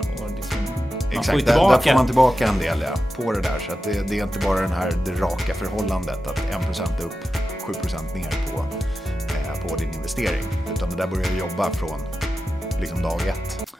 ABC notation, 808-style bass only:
X:1
M:4/4
L:1/8
Q:"Swing 16ths" 1/4=123
K:F#m
V:1 name="808-style bass" clef=bass
F,,,3 C,, z A,,,3 | F,,,3 C,, z4 | F,,,3 C,, z A,,,3 | F,,,3 C,, z4 |
F,,,3 C,, z A,,,3 | F,,,3 C,, z4 | F,,,3 C,, z A,,,3 |]